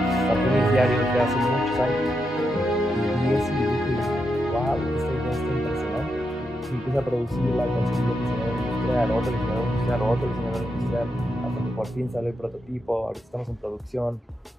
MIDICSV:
0, 0, Header, 1, 11, 480
1, 0, Start_track
1, 0, Tempo, 676437
1, 363, Time_signature, 3, 2, 24, 8
1, 1805, Tempo, 723764
1, 2765, Tempo, 783290
1, 3725, Tempo, 849858
1, 4205, Tempo, 911854
1, 8002, End_track
2, 0, Start_track
2, 0, Title_t, "Flute"
2, 0, Program_c, 0, 73
2, 0, Note_on_c, 0, 77, 78
2, 242, Note_on_c, 0, 73, 69
2, 252, Note_off_c, 0, 77, 0
2, 360, Note_off_c, 0, 73, 0
2, 365, Note_on_c, 0, 75, 72
2, 840, Note_off_c, 0, 75, 0
2, 853, Note_on_c, 0, 82, 86
2, 1314, Note_off_c, 0, 82, 0
2, 1318, Note_on_c, 0, 71, 62
2, 1677, Note_on_c, 0, 70, 62
2, 1688, Note_off_c, 0, 71, 0
2, 1783, Note_off_c, 0, 70, 0
2, 1787, Note_on_c, 0, 72, 60
2, 2274, Note_on_c, 0, 80, 68
2, 2284, Note_off_c, 0, 72, 0
2, 2759, Note_on_c, 0, 68, 53
2, 2768, Note_off_c, 0, 80, 0
2, 3227, Note_off_c, 0, 68, 0
2, 3230, Note_on_c, 0, 70, 46
2, 4186, Note_off_c, 0, 70, 0
2, 4670, Note_on_c, 0, 83, 53
2, 6945, Note_off_c, 0, 83, 0
2, 8002, End_track
3, 0, Start_track
3, 0, Title_t, "Violin section"
3, 0, Program_c, 1, 48
3, 0, Note_on_c, 1, 66, 82
3, 330, Note_off_c, 1, 66, 0
3, 355, Note_on_c, 1, 68, 68
3, 3205, Note_off_c, 1, 68, 0
3, 3227, Note_on_c, 1, 66, 43
3, 4517, Note_off_c, 1, 66, 0
3, 4677, Note_on_c, 1, 66, 47
3, 6951, Note_off_c, 1, 66, 0
3, 8002, End_track
4, 0, Start_track
4, 0, Title_t, "Cello section"
4, 0, Program_c, 2, 48
4, 0, Note_on_c, 2, 63, 74
4, 360, Note_on_c, 2, 68, 72
4, 363, Note_off_c, 2, 63, 0
4, 599, Note_on_c, 2, 66, 69
4, 604, Note_off_c, 2, 68, 0
4, 844, Note_on_c, 2, 65, 63
4, 846, Note_off_c, 2, 66, 0
4, 1079, Note_on_c, 2, 63, 66
4, 1086, Note_off_c, 2, 65, 0
4, 1787, Note_off_c, 2, 63, 0
4, 1798, Note_on_c, 2, 68, 73
4, 2037, Note_off_c, 2, 68, 0
4, 2040, Note_on_c, 2, 65, 65
4, 2276, Note_on_c, 2, 63, 49
4, 2282, Note_off_c, 2, 65, 0
4, 2513, Note_on_c, 2, 68, 56
4, 2520, Note_off_c, 2, 63, 0
4, 2758, Note_on_c, 2, 65, 50
4, 2761, Note_off_c, 2, 68, 0
4, 2989, Note_on_c, 2, 63, 44
4, 2992, Note_off_c, 2, 65, 0
4, 3220, Note_on_c, 2, 66, 56
4, 3230, Note_off_c, 2, 63, 0
4, 4437, Note_off_c, 2, 66, 0
4, 4677, Note_on_c, 2, 47, 54
4, 6952, Note_off_c, 2, 47, 0
4, 8002, End_track
5, 0, Start_track
5, 0, Title_t, "Grand piano"
5, 0, Program_c, 3, 0
5, 0, Control_c, 3, 64, 127
5, 0, Note_on_c, 3, 35, 68
5, 0, Note_on_c, 3, 42, 49
5, 0, Note_on_c, 3, 61, 47
5, 0, Note_on_c, 3, 63, 50
5, 0, Note_on_c, 3, 71, 97
5, 0, Note_on_c, 3, 77, 101
5, 0, Note_on_c, 3, 78, 94
5, 126, Note_off_c, 3, 63, 0
5, 126, Note_on_c, 3, 63, 52
5, 219, Note_off_c, 3, 77, 0
5, 252, Note_on_c, 3, 73, 71
5, 271, Note_off_c, 3, 42, 0
5, 335, Note_off_c, 3, 35, 0
5, 354, Note_on_c, 3, 75, 91
5, 359, Note_off_c, 3, 73, 0
5, 363, Note_off_c, 3, 63, 0
5, 367, Note_on_c, 3, 44, 60
5, 377, Note_off_c, 3, 71, 0
5, 377, Control_c, 3, 64, 0
5, 382, Note_off_c, 3, 78, 0
5, 384, Note_off_c, 3, 61, 0
5, 473, Control_c, 3, 64, 127
5, 598, Note_on_c, 3, 63, 53
5, 816, Note_off_c, 3, 75, 0
5, 841, Note_on_c, 3, 61, 46
5, 850, Note_on_c, 3, 82, 99
5, 989, Note_off_c, 3, 63, 0
5, 1083, Note_on_c, 3, 63, 47
5, 1085, Note_off_c, 3, 61, 0
5, 1298, Note_off_c, 3, 82, 0
5, 1320, Note_on_c, 3, 51, 46
5, 1328, Note_on_c, 3, 71, 72
5, 1466, Note_off_c, 3, 63, 0
5, 1561, Note_on_c, 3, 63, 45
5, 1660, Note_off_c, 3, 71, 0
5, 1695, Note_on_c, 3, 70, 63
5, 1706, Note_off_c, 3, 51, 0
5, 1780, Note_off_c, 3, 44, 0
5, 1803, Note_off_c, 3, 70, 0
5, 1804, Note_off_c, 3, 63, 0
5, 1807, Note_on_c, 3, 41, 55
5, 1807, Note_on_c, 3, 72, 70
5, 1819, Control_c, 3, 64, 0
5, 1938, Control_c, 3, 64, 127
5, 2036, Note_on_c, 3, 65, 45
5, 2256, Note_off_c, 3, 72, 0
5, 2277, Note_on_c, 3, 80, 70
5, 2280, Note_on_c, 3, 63, 38
5, 2424, Note_off_c, 3, 65, 0
5, 2520, Note_on_c, 3, 65, 37
5, 2522, Note_off_c, 3, 63, 0
5, 2737, Note_off_c, 3, 80, 0
5, 2760, Note_on_c, 3, 48, 36
5, 2764, Note_on_c, 3, 68, 70
5, 2901, Note_off_c, 3, 65, 0
5, 2994, Note_on_c, 3, 65, 38
5, 3134, Note_off_c, 3, 48, 0
5, 3208, Note_off_c, 3, 68, 0
5, 3209, Note_off_c, 3, 41, 0
5, 3226, Note_on_c, 3, 70, 55
5, 3232, Note_off_c, 3, 65, 0
5, 3237, Note_on_c, 3, 39, 41
5, 3248, Control_c, 3, 64, 0
5, 3379, Control_c, 3, 64, 127
5, 3471, Note_on_c, 3, 66, 37
5, 3719, Note_on_c, 3, 77, 31
5, 3864, Note_off_c, 3, 66, 0
5, 3957, Note_on_c, 3, 66, 31
5, 3959, Note_off_c, 3, 77, 0
5, 4180, Note_off_c, 3, 70, 0
5, 4199, Note_on_c, 3, 46, 33
5, 4344, Note_off_c, 3, 66, 0
5, 4437, Note_on_c, 3, 66, 30
5, 4584, Note_off_c, 3, 46, 0
5, 4664, Note_off_c, 3, 39, 0
5, 4675, Note_on_c, 3, 71, 50
5, 4676, Note_on_c, 3, 35, 38
5, 4680, Note_off_c, 3, 66, 0
5, 4696, Control_c, 3, 64, 0
5, 4707, Note_on_c, 3, 47, 39
5, 4746, Note_on_c, 3, 59, 44
5, 4783, Note_on_c, 3, 66, 42
5, 4817, Control_c, 3, 64, 127
5, 4820, Note_on_c, 3, 75, 40
5, 4859, Note_on_c, 3, 78, 39
5, 6949, Note_off_c, 3, 71, 0
5, 6950, Note_off_c, 3, 35, 0
5, 6982, Note_off_c, 3, 47, 0
5, 7021, Note_off_c, 3, 59, 0
5, 7058, Note_off_c, 3, 66, 0
5, 7095, Note_off_c, 3, 75, 0
5, 7134, Note_off_c, 3, 78, 0
5, 7579, Control_c, 3, 64, 0
5, 8002, End_track
6, 0, Start_track
6, 0, Title_t, "Harp"
6, 0, Program_c, 4, 46
6, 0, Note_on_c, 4, 47, 60
6, 0, Note_on_c, 4, 63, 54
6, 0, Note_on_c, 4, 66, 56
6, 0, Note_on_c, 4, 71, 55
6, 239, Note_on_c, 4, 44, 57
6, 264, Note_off_c, 4, 63, 0
6, 272, Note_on_c, 4, 63, 50
6, 302, Note_on_c, 4, 68, 49
6, 323, Note_off_c, 4, 47, 0
6, 326, Note_off_c, 4, 71, 0
6, 335, Note_on_c, 4, 71, 52
6, 354, Note_off_c, 4, 66, 0
6, 1680, Note_on_c, 4, 53, 46
6, 1702, Note_off_c, 4, 63, 0
6, 1711, Note_on_c, 4, 63, 43
6, 1733, Note_off_c, 4, 68, 0
6, 1741, Note_on_c, 4, 68, 39
6, 1764, Note_off_c, 4, 44, 0
6, 1772, Note_on_c, 4, 72, 40
6, 1811, Note_off_c, 4, 71, 0
6, 3124, Note_on_c, 4, 51, 38
6, 3142, Note_off_c, 4, 63, 0
6, 3150, Note_on_c, 4, 63, 34
6, 3178, Note_on_c, 4, 66, 35
6, 3198, Note_off_c, 4, 53, 0
6, 3207, Note_on_c, 4, 75, 32
6, 3224, Note_off_c, 4, 68, 0
6, 3238, Note_off_c, 4, 72, 0
6, 4655, Note_off_c, 4, 51, 0
6, 4681, Note_on_c, 4, 47, 41
6, 4718, Note_on_c, 4, 59, 37
6, 4749, Note_off_c, 4, 63, 0
6, 4755, Note_on_c, 4, 63, 41
6, 4786, Note_off_c, 4, 66, 0
6, 4792, Note_on_c, 4, 66, 36
6, 4822, Note_off_c, 4, 75, 0
6, 4829, Note_on_c, 4, 75, 35
6, 4864, Note_on_c, 4, 78, 39
6, 6956, Note_off_c, 4, 47, 0
6, 6992, Note_off_c, 4, 59, 0
6, 7029, Note_off_c, 4, 63, 0
6, 7066, Note_off_c, 4, 66, 0
6, 7103, Note_off_c, 4, 75, 0
6, 7139, Note_off_c, 4, 78, 0
6, 8002, End_track
7, 0, Start_track
7, 0, Title_t, "French horn section"
7, 0, Program_c, 5, 60
7, 0, Note_on_c, 5, 59, 79
7, 0, Note_on_c, 5, 63, 71
7, 353, Note_off_c, 5, 63, 0
7, 362, Note_on_c, 5, 63, 69
7, 1783, Note_off_c, 5, 59, 0
7, 1810, Note_on_c, 5, 56, 61
7, 3127, Note_off_c, 5, 56, 0
7, 3127, Note_off_c, 5, 63, 0
7, 3231, Note_on_c, 5, 63, 47
7, 3235, Note_on_c, 5, 54, 44
7, 4432, Note_off_c, 5, 63, 0
7, 4434, Note_off_c, 5, 54, 0
7, 4678, Note_on_c, 5, 63, 48
7, 4679, Note_on_c, 5, 54, 47
7, 6953, Note_off_c, 5, 63, 0
7, 6954, Note_off_c, 5, 54, 0
7, 8002, End_track
8, 0, Start_track
8, 0, Title_t, "Violin section"
8, 0, Program_c, 6, 48
8, 0, Note_on_c, 6, 63, 64
8, 120, Note_off_c, 6, 63, 0
8, 121, Note_on_c, 6, 59, 65
8, 234, Note_on_c, 6, 63, 58
8, 242, Note_off_c, 6, 59, 0
8, 340, Note_on_c, 6, 56, 52
8, 358, Note_off_c, 6, 63, 0
8, 462, Note_off_c, 6, 56, 0
8, 472, Note_on_c, 6, 59, 57
8, 595, Note_on_c, 6, 63, 64
8, 600, Note_off_c, 6, 59, 0
8, 718, Note_on_c, 6, 59, 64
8, 722, Note_off_c, 6, 63, 0
8, 842, Note_on_c, 6, 56, 62
8, 844, Note_off_c, 6, 59, 0
8, 966, Note_off_c, 6, 56, 0
8, 973, Note_on_c, 6, 59, 55
8, 1090, Note_off_c, 6, 59, 0
8, 1102, Note_on_c, 6, 63, 50
8, 1206, Note_on_c, 6, 59, 50
8, 1214, Note_off_c, 6, 63, 0
8, 1325, Note_off_c, 6, 59, 0
8, 1329, Note_on_c, 6, 56, 54
8, 1446, Note_off_c, 6, 56, 0
8, 1456, Note_on_c, 6, 59, 57
8, 1569, Note_off_c, 6, 59, 0
8, 1580, Note_on_c, 6, 63, 59
8, 1692, Note_off_c, 6, 63, 0
8, 1708, Note_on_c, 6, 59, 51
8, 1816, Note_on_c, 6, 56, 51
8, 1817, Note_off_c, 6, 59, 0
8, 1919, Note_off_c, 6, 56, 0
8, 1940, Note_on_c, 6, 60, 46
8, 2050, Note_off_c, 6, 60, 0
8, 2052, Note_on_c, 6, 63, 49
8, 2167, Note_off_c, 6, 63, 0
8, 2171, Note_on_c, 6, 60, 50
8, 2287, Note_off_c, 6, 60, 0
8, 2289, Note_on_c, 6, 56, 57
8, 2404, Note_on_c, 6, 60, 50
8, 2406, Note_off_c, 6, 56, 0
8, 2515, Note_on_c, 6, 63, 44
8, 2523, Note_off_c, 6, 60, 0
8, 2636, Note_on_c, 6, 60, 43
8, 2640, Note_off_c, 6, 63, 0
8, 2758, Note_on_c, 6, 56, 43
8, 2762, Note_off_c, 6, 60, 0
8, 2870, Note_on_c, 6, 60, 40
8, 2876, Note_off_c, 6, 56, 0
8, 2991, Note_off_c, 6, 60, 0
8, 2993, Note_on_c, 6, 63, 46
8, 3112, Note_off_c, 6, 63, 0
8, 3118, Note_on_c, 6, 60, 41
8, 3235, Note_off_c, 6, 60, 0
8, 3238, Note_on_c, 6, 58, 36
8, 3348, Note_off_c, 6, 58, 0
8, 3353, Note_on_c, 6, 63, 38
8, 3474, Note_on_c, 6, 58, 43
8, 3476, Note_off_c, 6, 63, 0
8, 3591, Note_on_c, 6, 63, 40
8, 3599, Note_off_c, 6, 58, 0
8, 3713, Note_on_c, 6, 58, 46
8, 3721, Note_off_c, 6, 63, 0
8, 3837, Note_off_c, 6, 58, 0
8, 3840, Note_on_c, 6, 63, 38
8, 3960, Note_off_c, 6, 63, 0
8, 3963, Note_on_c, 6, 58, 37
8, 4083, Note_off_c, 6, 58, 0
8, 4086, Note_on_c, 6, 63, 42
8, 4207, Note_off_c, 6, 63, 0
8, 4216, Note_on_c, 6, 58, 37
8, 4326, Note_on_c, 6, 63, 38
8, 4328, Note_off_c, 6, 58, 0
8, 4444, Note_off_c, 6, 63, 0
8, 4446, Note_on_c, 6, 58, 37
8, 4564, Note_off_c, 6, 58, 0
8, 4564, Note_on_c, 6, 63, 34
8, 4673, Note_off_c, 6, 63, 0
8, 4680, Note_on_c, 6, 63, 48
8, 6954, Note_off_c, 6, 63, 0
8, 8002, End_track
9, 0, Start_track
9, 0, Title_t, "Viola section"
9, 0, Program_c, 7, 48
9, 0, Note_on_c, 7, 59, 79
9, 1775, Note_off_c, 7, 59, 0
9, 1809, Note_on_c, 7, 56, 61
9, 3210, Note_off_c, 7, 56, 0
9, 3235, Note_on_c, 7, 58, 48
9, 4520, Note_off_c, 7, 58, 0
9, 4678, Note_on_c, 7, 59, 54
9, 6952, Note_off_c, 7, 59, 0
9, 8002, End_track
10, 0, Start_track
10, 0, Title_t, "Timpani"
10, 0, Program_c, 8, 47
10, 4679, Note_on_c, 8, 47, 57
10, 4711, Note_off_c, 8, 47, 0
10, 4711, Note_on_c, 8, 47, 51
10, 4744, Note_off_c, 8, 47, 0
10, 4744, Note_on_c, 8, 47, 57
10, 4777, Note_off_c, 8, 47, 0
10, 4777, Note_on_c, 8, 47, 55
10, 4809, Note_off_c, 8, 47, 0
10, 4809, Note_on_c, 8, 47, 58
10, 4843, Note_off_c, 8, 47, 0
10, 4844, Note_on_c, 8, 47, 54
10, 4877, Note_off_c, 8, 47, 0
10, 4879, Note_on_c, 8, 47, 58
10, 4910, Note_off_c, 8, 47, 0
10, 4910, Note_on_c, 8, 47, 49
10, 4943, Note_off_c, 8, 47, 0
10, 4944, Note_on_c, 8, 47, 59
10, 4977, Note_off_c, 8, 47, 0
10, 4979, Note_on_c, 8, 47, 53
10, 5013, Note_off_c, 8, 47, 0
10, 5013, Note_on_c, 8, 47, 59
10, 5046, Note_off_c, 8, 47, 0
10, 5047, Note_on_c, 8, 47, 55
10, 5080, Note_off_c, 8, 47, 0
10, 5081, Note_on_c, 8, 47, 58
10, 5112, Note_off_c, 8, 47, 0
10, 5112, Note_on_c, 8, 47, 55
10, 5144, Note_off_c, 8, 47, 0
10, 5144, Note_on_c, 8, 47, 55
10, 5174, Note_off_c, 8, 47, 0
10, 5174, Note_on_c, 8, 47, 55
10, 5208, Note_off_c, 8, 47, 0
10, 5208, Note_on_c, 8, 47, 60
10, 5242, Note_off_c, 8, 47, 0
10, 5243, Note_on_c, 8, 47, 52
10, 5276, Note_off_c, 8, 47, 0
10, 5278, Note_on_c, 8, 47, 52
10, 5311, Note_off_c, 8, 47, 0
10, 5312, Note_on_c, 8, 47, 53
10, 5346, Note_off_c, 8, 47, 0
10, 5347, Note_on_c, 8, 47, 56
10, 5380, Note_off_c, 8, 47, 0
10, 5380, Note_on_c, 8, 47, 57
10, 5414, Note_off_c, 8, 47, 0
10, 5414, Note_on_c, 8, 47, 61
10, 5447, Note_off_c, 8, 47, 0
10, 5447, Note_on_c, 8, 47, 54
10, 5480, Note_off_c, 8, 47, 0
10, 5480, Note_on_c, 8, 47, 61
10, 5513, Note_off_c, 8, 47, 0
10, 5513, Note_on_c, 8, 47, 54
10, 5546, Note_off_c, 8, 47, 0
10, 5546, Note_on_c, 8, 47, 60
10, 5580, Note_off_c, 8, 47, 0
10, 5583, Note_on_c, 8, 47, 52
10, 5617, Note_off_c, 8, 47, 0
10, 5620, Note_on_c, 8, 47, 61
10, 5654, Note_off_c, 8, 47, 0
10, 5654, Note_on_c, 8, 47, 49
10, 5688, Note_off_c, 8, 47, 0
10, 5690, Note_on_c, 8, 47, 58
10, 5724, Note_off_c, 8, 47, 0
10, 5725, Note_on_c, 8, 47, 52
10, 5758, Note_off_c, 8, 47, 0
10, 5760, Note_on_c, 8, 47, 56
10, 5793, Note_off_c, 8, 47, 0
10, 5794, Note_on_c, 8, 47, 50
10, 5826, Note_off_c, 8, 47, 0
10, 5826, Note_on_c, 8, 47, 61
10, 5860, Note_off_c, 8, 47, 0
10, 5861, Note_on_c, 8, 47, 54
10, 5895, Note_off_c, 8, 47, 0
10, 5897, Note_on_c, 8, 47, 59
10, 5931, Note_off_c, 8, 47, 0
10, 5932, Note_on_c, 8, 47, 53
10, 5966, Note_off_c, 8, 47, 0
10, 5966, Note_on_c, 8, 47, 64
10, 6000, Note_off_c, 8, 47, 0
10, 6000, Note_on_c, 8, 47, 54
10, 6032, Note_off_c, 8, 47, 0
10, 6032, Note_on_c, 8, 47, 59
10, 6063, Note_off_c, 8, 47, 0
10, 6063, Note_on_c, 8, 47, 53
10, 6096, Note_off_c, 8, 47, 0
10, 6096, Note_on_c, 8, 47, 58
10, 6129, Note_off_c, 8, 47, 0
10, 6129, Note_on_c, 8, 47, 55
10, 6160, Note_off_c, 8, 47, 0
10, 6160, Note_on_c, 8, 47, 57
10, 6194, Note_off_c, 8, 47, 0
10, 6196, Note_on_c, 8, 47, 55
10, 6230, Note_off_c, 8, 47, 0
10, 6231, Note_on_c, 8, 47, 61
10, 6263, Note_off_c, 8, 47, 0
10, 6263, Note_on_c, 8, 47, 55
10, 6296, Note_off_c, 8, 47, 0
10, 6296, Note_on_c, 8, 47, 60
10, 6327, Note_off_c, 8, 47, 0
10, 6327, Note_on_c, 8, 47, 56
10, 6360, Note_off_c, 8, 47, 0
10, 6360, Note_on_c, 8, 47, 58
10, 6392, Note_off_c, 8, 47, 0
10, 6392, Note_on_c, 8, 47, 51
10, 6425, Note_off_c, 8, 47, 0
10, 6425, Note_on_c, 8, 47, 58
10, 6458, Note_off_c, 8, 47, 0
10, 6458, Note_on_c, 8, 47, 53
10, 6491, Note_off_c, 8, 47, 0
10, 6491, Note_on_c, 8, 47, 56
10, 6524, Note_off_c, 8, 47, 0
10, 6525, Note_on_c, 8, 47, 55
10, 6558, Note_off_c, 8, 47, 0
10, 6558, Note_on_c, 8, 47, 50
10, 6592, Note_off_c, 8, 47, 0
10, 6594, Note_on_c, 8, 47, 59
10, 6628, Note_off_c, 8, 47, 0
10, 6630, Note_on_c, 8, 47, 58
10, 6663, Note_off_c, 8, 47, 0
10, 6663, Note_on_c, 8, 47, 55
10, 6697, Note_off_c, 8, 47, 0
10, 6697, Note_on_c, 8, 47, 60
10, 6730, Note_off_c, 8, 47, 0
10, 6730, Note_on_c, 8, 47, 55
10, 6763, Note_off_c, 8, 47, 0
10, 6763, Note_on_c, 8, 47, 59
10, 6796, Note_off_c, 8, 47, 0
10, 6797, Note_on_c, 8, 47, 53
10, 6829, Note_off_c, 8, 47, 0
10, 6829, Note_on_c, 8, 47, 56
10, 6863, Note_off_c, 8, 47, 0
10, 6866, Note_on_c, 8, 47, 53
10, 6900, Note_off_c, 8, 47, 0
10, 6901, Note_on_c, 8, 47, 62
10, 6935, Note_off_c, 8, 47, 0
10, 6935, Note_on_c, 8, 47, 55
10, 6969, Note_off_c, 8, 47, 0
10, 8002, End_track
11, 0, Start_track
11, 0, Title_t, "Double bass section"
11, 0, Program_c, 10, 48
11, 360, Note_on_c, 10, 32, 77
11, 767, Note_off_c, 10, 32, 0
11, 1805, Note_on_c, 10, 41, 65
11, 2201, Note_off_c, 10, 41, 0
11, 3229, Note_on_c, 10, 39, 52
11, 3640, Note_off_c, 10, 39, 0
11, 4681, Note_on_c, 10, 35, 50
11, 6955, Note_off_c, 10, 35, 0
11, 8002, End_track
0, 0, End_of_file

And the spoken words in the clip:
saqué mis diarios de hace muchos años y vi ese dibujo y dije, wow, esta idea está impresionante. Me puse a producirla, conseguí un diseñador industrial, otro diseñador industrial, otro diseñador industrial, hasta que por fin salió el prototipo, ahorita estamos en producción.